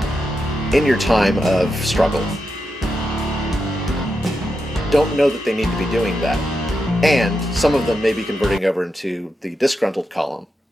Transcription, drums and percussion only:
0.02 kick, crash
0.37 crash
0.71 kick, crash
1.07 kick, crash
1.42 snare, crash
1.77 crash
1.95 kick
2.12 crash
2.48 crash
2.82 kick, crash
3.18 crash
3.53 kick, crash
3.88 kick, crash
4.23 snare, crash
4.58 crash
4.76 kick
4.94 crash
5.29 crash
5.64 kick, crash
5.99 crash
6.34 kick, crash
6.69 kick, crash
7.04 snare, crash
7.39 crash
7.56 kick
7.74 crash
8.09 crash
8.44 kick, crash

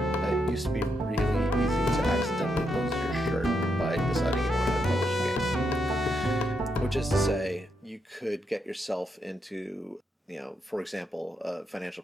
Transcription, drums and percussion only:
0.13 high bongo, high conga
0.30 high bongo, high conga
0.48 high bongo, high conga
0.65 high bongo, high conga
0.82 high bongo, high conga
1.00 high conga
1.18 high bongo, low bongo, high conga
1.35 high bongo, high conga
1.52 high bongo, high conga
1.70 high conga
1.87 high bongo, high conga
2.05 high conga
2.22 high bongo, high conga
2.40 high conga
2.56 high bongo, low bongo, high conga
2.74 high conga
2.91 high bongo, high conga
3.09 high bongo, high conga
3.26 high bongo, high conga
3.44 high bongo, high conga
3.61 high bongo, high conga
3.78 high conga
3.97 low bongo, high conga
4.14 low bongo, high conga
4.32 high bongo, high conga
4.49 high conga
4.67 high bongo, high conga
4.84 high conga
5.02 high bongo, high conga
5.19 high conga
5.36 high bongo, low bongo, high conga
5.53 high conga
5.71 high bongo, high conga
5.88 high bongo, high conga
6.06 high bongo, high conga
6.23 high bongo, high conga
6.41 high bongo, high conga
6.58 high conga
6.76 high bongo, low bongo, high conga
6.93 high bongo, high conga
7.11 low bongo, low conga

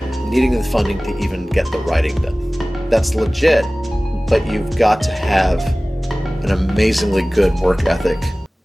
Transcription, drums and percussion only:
0.13 shaker
0.35 shaker
0.78 kick, shaker
0.85 cross-stick
1.00 cross-stick
1.21 kick, shaker
1.51 kick
1.65 shaker
1.73 cross-stick
1.87 shaker
2.09 shaker
2.17 kick
2.53 shaker
2.60 cross-stick
2.75 cross-stick
2.97 kick, shaker
3.18 cross-stick
3.26 kick
3.40 shaker
3.48 cross-stick
3.62 shaker
3.84 shaker
4.28 kick, shaker
4.35 cross-stick
4.49 cross-stick
4.71 kick, shaker
5.01 kick
5.16 shaker
5.23 cross-stick
5.38 shaker
5.60 shaker
5.67 kick
6.03 shaker
6.11 cross-stick
6.26 cross-stick
6.47 kick, shaker
6.69 cross-stick
6.76 kick
6.91 shaker
6.98 cross-stick
7.13 shaker
7.35 shaker
7.56 shaker
7.64 cross-stick
7.78 kick, shaker
7.86 cross-stick
8.00 cross-stick
8.22 kick, shaker

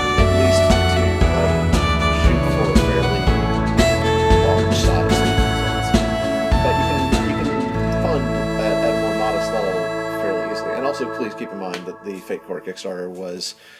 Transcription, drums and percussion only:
0.05 snare
0.18 kick, snare
0.44 snare
0.57 snare
0.70 kick, snare, hi-hat pedal
0.95 snare
1.21 kick, snare
1.47 snare
1.73 kick, snare, hi-hat pedal
1.99 snare
2.11 snare
2.24 kick, snare
2.50 snare
2.63 snare
2.75 kick, snare, hi-hat pedal
3.01 snare
3.27 kick, snare
3.52 snare
3.66 snare
3.78 kick, snare, hi-hat pedal
4.04 snare
4.17 snare
4.30 kick, snare
4.57 snare
4.71 snare
4.84 kick, snare, hi-hat pedal
5.11 snare
5.24 snare
5.38 kick, snare, crash
5.66 snare
5.94 kick, snare, hi-hat pedal
6.22 snare
6.51 kick, snare
6.82 snare
6.97 snare
7.12 kick, snare, hi-hat pedal
7.43 snare
7.59 snare

